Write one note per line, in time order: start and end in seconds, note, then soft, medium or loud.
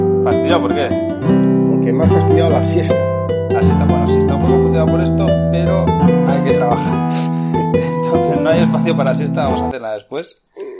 0.00 1.23 G2 soft
0.00 1.24 F3 soft
0.00 1.09 B3 soft
0.00 0.30 G4 medium
0.31 0.52 E4 medium
0.50 0.71 D4 medium
0.71 0.90 F4 medium
0.91 1.11 E4 medium
1.09 1.29 D4 medium
1.22 2.05 C3 medium
1.22 2.05 E3 soft
1.27 2.07 G3 soft
1.27 2.08 C4 medium
2.02 3.61 G2 medium
2.02 3.64 E3 soft
2.08 3.65 G3 soft
2.08 2.30 G4 medium
2.30 2.50 F4 medium
2.50 2.89 E4 medium
2.90 3.29 C5 loud
3.29 3.50 B4 medium
3.50 3.70 G4 medium
3.61 4.40 F2 medium
3.61 4.43 D3 soft
3.67 4.46 A3 soft
3.67 3.89 A4 medium
3.89 4.07 F4 medium
4.08 4.28 G4 medium
4.28 4.48 F4 medium
4.40 6.01 E2 medium
4.40 5.99 E3 soft
4.46 6.03 C4 soft
4.46 4.87 G4 medium
4.87 5.27 E4 medium
5.28 5.66 D5 medium
5.66 5.87 C5 medium
5.87 6.07 A4 medium
6.00 6.84 D3 medium
6.00 6.84 F3 medium
6.05 6.86 B3 medium
6.05 6.28 B4 medium
6.29 6.49 C5 medium
6.49 6.71 B4 medium
6.71 6.92 A4 medium
6.85 8.50 E3 soft
6.85 8.51 B3 soft
6.92 7.51 G#4 medium
7.54 7.73 A4 medium
7.74 8.13 B4 medium
8.15 8.36 F4 medium
8.35 8.57 D4 medium
8.51 9.43 C3 soft
8.51 9.44 E3 soft
8.56 9.46 A3 soft
8.56 9.46 E4 medium
9.43 9.71 E2 soft
9.43 9.71 E3 soft
9.47 9.71 B3 soft
9.47 9.71 A4 medium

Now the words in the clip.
¿Fastidiado por qué? Porque me has fastidiado la siesta. La siesta, bueno, sí está un poco puteado por esto, pero hay que trabajar. Entonces no hay espacio para siesta, vamos a hacerla después.